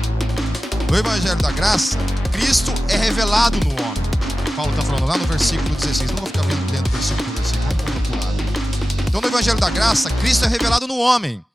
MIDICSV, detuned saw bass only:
0, 0, Header, 1, 2, 480
1, 0, Start_track
1, 0, Key_signature, 5, "minor"
1, 0, Tempo, 340909
1, 51, Time_signature, 4, 2, 24, 8
1, 15180, End_track
2, 0, Start_track
2, 0, Title_t, "Detuned saw bass"
2, 0, Program_c, 0, 39
2, 0, Note_on_c, 0, 33, 98
2, 751, Note_off_c, 0, 33, 0
2, 1011, Note_on_c, 0, 33, 102
2, 1951, Note_off_c, 0, 33, 0
2, 1970, Note_on_c, 0, 28, 99
2, 2191, Note_off_c, 0, 28, 0
2, 2210, Note_on_c, 0, 28, 98
2, 2431, Note_off_c, 0, 28, 0
2, 2690, Note_on_c, 0, 30, 98
2, 3151, Note_off_c, 0, 30, 0
2, 3171, Note_on_c, 0, 28, 101
2, 4508, Note_off_c, 0, 28, 0
2, 4508, Note_on_c, 0, 27, 101
2, 4889, Note_off_c, 0, 27, 0
2, 4889, Note_on_c, 0, 26, 101
2, 5072, Note_off_c, 0, 26, 0
2, 5573, Note_on_c, 0, 28, 95
2, 5793, Note_off_c, 0, 28, 0
2, 5812, Note_on_c, 0, 30, 99
2, 6032, Note_off_c, 0, 30, 0
2, 6054, Note_on_c, 0, 30, 93
2, 6273, Note_off_c, 0, 30, 0
2, 6535, Note_on_c, 0, 32, 93
2, 6994, Note_off_c, 0, 32, 0
2, 7492, Note_on_c, 0, 30, 90
2, 8322, Note_off_c, 0, 30, 0
2, 8322, Note_on_c, 0, 29, 90
2, 8672, Note_off_c, 0, 29, 0
2, 8931, Note_on_c, 0, 42, 92
2, 9632, Note_off_c, 0, 42, 0
2, 9651, Note_on_c, 0, 32, 101
2, 9872, Note_off_c, 0, 32, 0
2, 9890, Note_on_c, 0, 32, 97
2, 10111, Note_off_c, 0, 32, 0
2, 10370, Note_on_c, 0, 34, 97
2, 10831, Note_off_c, 0, 34, 0
2, 10851, Note_on_c, 0, 32, 100
2, 12188, Note_off_c, 0, 32, 0
2, 12188, Note_on_c, 0, 31, 100
2, 12568, Note_off_c, 0, 31, 0
2, 12568, Note_on_c, 0, 30, 100
2, 12752, Note_off_c, 0, 30, 0
2, 13252, Note_on_c, 0, 32, 93
2, 13472, Note_off_c, 0, 32, 0
2, 13492, Note_on_c, 0, 33, 101
2, 13713, Note_off_c, 0, 33, 0
2, 13734, Note_on_c, 0, 33, 100
2, 13953, Note_off_c, 0, 33, 0
2, 14213, Note_on_c, 0, 35, 101
2, 14673, Note_off_c, 0, 35, 0
2, 14933, Note_on_c, 0, 33, 106
2, 15180, Note_off_c, 0, 33, 0
2, 15180, End_track
0, 0, End_of_file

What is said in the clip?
no Evangelho da graça, Cristo é revelado no homem. Paulo está falando lá no versículo 16. Não vou ficar vendo, lendo versículo por versículo, vamos dando uma pulada aí. Então, no Evangelho da graça, Cristo é revelado no homem.